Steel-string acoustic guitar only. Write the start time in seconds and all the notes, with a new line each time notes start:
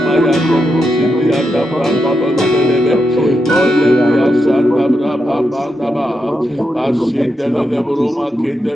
Already playing: E3 B3 E4 F#4
0.33 E2 B2 E3 B3 E4 F#4
0.81 E3 B3 E4 F#4
1.32 E3 B3 E4 F#4
1.84 E3 B3 E4 F#4
2.38 E2 B2 E3 B3 E4 F#4
3.45 D3
3.50 A3 D4
3.56 F#4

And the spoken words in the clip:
Maya Debru Sibriya Dabra Dabo Lebelebe, Olebriya Sanda Brapa Bandaba, Masinda Lebruma Kinda